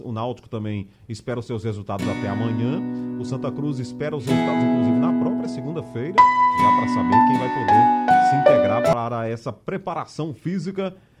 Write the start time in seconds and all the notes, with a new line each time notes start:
1.99 B2 F#3 B3 D4 F#4
4.27 B2 E3 B3 E4 G#4
6.18 B5
6.58 B2 F#3 B3 D4 F#4
7.12 A5
7.33 F#3 B3 D4 F#4
7.68 G#5
7.73 B3 D4 F#4
8.08 F#3 B3 D4 F#5
8.13 F#4
8.46 D4 F#4 D5
8.50 B3
8.84 B2 E3 B3 E4 G#4 E5